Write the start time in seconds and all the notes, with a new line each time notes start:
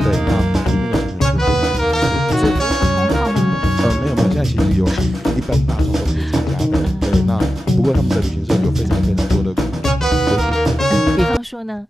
Already playing: G#3 D#4 D#5
0.00 D#2 C#3, snare, closed hi-hat, shekere
0.13 A#3, closed hi-hat, shekere
0.27 F#2 D#3, kick, snare, closed hi-hat, high conga
0.39 kick, snare, closed hi-hat, shekere
0.54 G#3, kick, snare, closed hi-hat, shekere
0.66 D#2 F#3 A#3, kick, closed hi-hat, low conga, shekere
0.93 A#1 D#3, snare, closed hi-hat, high conga
1.08 shekere
1.20 C#2 C#3 C#5, closed hi-hat, shekere
1.25 C#4
1.35 B4, high conga
1.41 B3
1.47 D#2 D#3, kick, open hi-hat, low conga, shekere
1.63 snare, shekere
1.74 D#2, kick, closed hi-hat, shekere
1.78 A#3 A#4
1.89 closed hi-hat
1.93 A#3 A#4
2.01 snare, closed hi-hat, high conga, shekere
2.16 C#3, shekere
2.29 D#3 F#4, closed hi-hat, shekere
2.34 F#3
2.43 D#3, kick, snare, high conga
2.55 kick, closed hi-hat, shekere
2.60 C#4 C#5
2.70 kick, snare, closed hi-hat, shekere
2.82 F#2 F#3, kick, closed hi-hat, low conga, shekere
2.97 closed hi-hat
3.09 C#2 D#3, snare, closed hi-hat, high conga
3.14 A#3 A#4
3.25 C#5, muted fingered electric bass stroke, snare, closed hi-hat, shekere
3.30 C#4
3.36 C#3 F#3, closed hi-hat, shekere
3.52 high conga
3.63 F#2 D#3, kick, open hi-hat, low conga, shekere
3.77 snare, closed hi-hat, shekere
3.90 D#2, kick, closed hi-hat, shekere
4.06 snare
4.17 F#3, snare, closed hi-hat, high conga, shekere
4.31 D#2 C#3, closed hi-hat, shekere
4.44 closed hi-hat, shekere
4.58 F#2 D#3, kick, snare, closed hi-hat, high conga
4.71 kick, closed hi-hat, shekere
4.86 kick, snare, closed hi-hat, shekere
4.98 D#2 F#3, kick, closed hi-hat, low conga, shekere
5.14 snare
5.25 A#1 D#3, snare, closed hi-hat, high conga
5.41 snare, shekere
5.52 C#2 C#3, closed hi-hat, shekere
5.68 snare, high conga
5.79 D#2 D#3, kick, open hi-hat, low conga, shekere
5.94 snare, low conga, shekere
6.05 D#2, kick, closed hi-hat, high conga, shekere
6.20 closed hi-hat
6.33 snare, closed hi-hat, high conga, shekere
6.47 C#3, snare, shekere
6.59 D#3, closed hi-hat, shekere
6.74 D#3, kick, snare, high conga
6.86 kick, closed hi-hat, shekere
7.01 kick, snare, closed hi-hat, shekere
7.13 F#2 F#3, kick, closed hi-hat, low conga, shekere
7.28 closed hi-hat
7.40 C#2 D#3, snare, closed hi-hat, high conga
7.56 snare, closed hi-hat, shekere
7.67 C#3 F#3, closed hi-hat, shekere
7.84 snare, high conga
7.95 F#2 D#3, kick, open hi-hat, low conga, shekere
8.10 snare, closed hi-hat, low conga, shekere
8.22 D#2, kick, closed hi-hat, high conga, shekere
8.49 F#3, snare, closed hi-hat, high conga, shekere
8.63 D#2 C#3, closed hi-hat, shekere
8.75 closed hi-hat, shekere
8.91 F#2 D#3, kick, snare, closed hi-hat, high conga
9.03 kick, closed hi-hat, shekere
9.18 kick, snare, closed hi-hat, shekere
9.30 D#2 F#3, kick, snare, closed hi-hat, low conga, shekere
9.57 A#1 D#3, snare, closed hi-hat, high conga
9.72 snare, high conga, shekere
9.84 C#2 C#3 C#4 C#5, closed hi-hat, shekere
10.00 B3 B4, high conga
10.11 D#2 D#3, kick, open hi-hat, low conga, shekere
10.27 snare, shekere
10.38 D#2 A#3 A#4, kick, closed hi-hat, shekere
10.52 A#3 A#4, closed hi-hat
10.65 snare, closed hi-hat, high conga, shekere
10.79 C#3 C#4 C#5, shekere
10.92 D#3, closed hi-hat, shekere
11.07 D#3, kick, snare, high conga
11.18 A#3 A#4, kick, snare, closed hi-hat, shekere
11.33 kick, closed hi-hat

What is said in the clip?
对，那里面的行程是非常非常的特别。只服务同号吗？呃，没有没有，现在其实有一般大众都可以参加的。对，那不过他们的旅行社有非常非常多的规定。嗯，比方说呢？